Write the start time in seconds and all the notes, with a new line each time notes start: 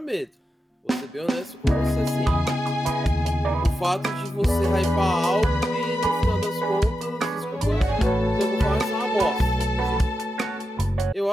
0.89 snare
1.29 snare
1.64 C#2 C#3 B3 E4 B4 D#5 G#5, kick, closed hi-hat
1.68 E4 G#4 D#5
1.87 cross-stick
2.07 muted clean electric guitar stroke, closed hi-hat
2.26 E2 E4 B4 D#5, kick, closed hi-hat
2.46 muted clean electric guitar stroke, cross-stick, closed hi-hat
2.66 muted clean electric guitar stroke, closed hi-hat
2.85 E4 B4 D#5, muted fingered electric bass stroke, closed hi-hat
3.06 D#2, muted clean electric guitar stroke, kick, closed hi-hat
3.25 muted clean electric guitar stroke, closed hi-hat
3.45 E4 B4 D#5
3.65 muted clean electric guitar stroke, kick, closed hi-hat
3.85 muted clean electric guitar stroke, closed hi-hat
4.04 E4 B4 E5, cross-stick, closed hi-hat
4.25 closed hi-hat
4.42 E2 E3 B3 B4 B5, muted clean electric guitar stroke, kick, closed hi-hat
4.47 G#4 D5
4.64 D4 G#4 C#5, closed hi-hat
4.84 D4 G#4 B4, closed hi-hat
5.24 muted clean electric guitar stroke, closed hi-hat
5.43 D2 D4 G#4 B4, kick, closed hi-hat
5.62 muted clean electric guitar stroke, cross-stick, closed hi-hat
5.83 muted clean electric guitar stroke, closed hi-hat
6.03 D4 G#4 B4, muted fingered electric bass stroke, closed hi-hat
6.22 F#2, muted clean electric guitar stroke, kick, closed hi-hat
6.42 muted clean electric guitar stroke, closed hi-hat
6.62 D4 G#4 B4
6.81 muted clean electric guitar stroke, kick, closed hi-hat
7.01 muted clean electric guitar stroke, closed hi-hat
7.21 D4 G#4 C#5, cross-stick, closed hi-hat
7.43 B3 B4
7.53 C#4 C#5
7.61 G#1 D4 D5, muted clean electric guitar stroke, closed hi-hat
7.72 E4 E5
7.80 D4 F#4 G#4 C#5 F#5, kick, closed hi-hat
7.90 G#4 G#5
7.99 A1 A3 C#4 F#4 A4 B4 A5, kick, closed hi-hat
8.04 B4 C#5
8.41 muted clean electric guitar stroke, closed hi-hat
8.60 C#2 C#4 F#4 B4, kick, closed hi-hat
8.80 muted clean electric guitar stroke, cross-stick, closed hi-hat
9.00 muted clean electric guitar stroke, closed hi-hat
9.19 C#4 F#4 B4, muted fingered electric bass stroke, closed hi-hat
9.39 B1, muted clean electric guitar stroke, kick, closed hi-hat
9.59 muted clean electric guitar stroke, closed hi-hat
9.79 C#4 F#4 B4
9.99 muted clean electric guitar stroke, kick, closed hi-hat
10.19 muted clean electric guitar stroke, closed hi-hat
10.38 C#4 F#4 C#5, cross-stick, closed hi-hat
10.60 closed hi-hat
10.78 F#1, muted clean electric guitar stroke, closed hi-hat
10.98 C#4 F#4 C#5, closed hi-hat